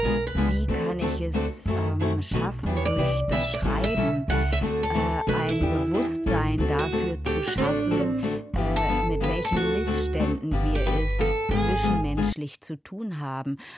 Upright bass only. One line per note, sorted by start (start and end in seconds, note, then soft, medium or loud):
0.03 0.31 B1 medium
0.35 0.63 C#2 medium
0.68 1.47 D2 medium
1.66 2.19 F#2 medium
2.31 2.58 B1 medium
2.63 2.90 E2 medium
2.96 3.25 C2 medium
3.28 3.57 B1 medium
3.62 3.89 A1 medium
3.95 4.23 B1 medium
4.28 4.56 C#2 medium
4.61 5.14 D2 medium
5.27 5.54 B1 medium
5.60 6.13 E2 medium
6.26 6.52 A1 medium
6.58 7.37 D2 medium
7.56 8.35 A1 medium
8.54 9.33 G1 medium
9.52 10.32 D2 medium
10.51 11.30 G1 medium
11.49 12.28 G#1 medium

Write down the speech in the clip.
wie kann ich es ähm, schaffen, durch das Schreiben äh, ein Bewusstsein dafür zu schaffen, äh, mit welchen Missständen wir es zwischenmenschlich zu tun haben.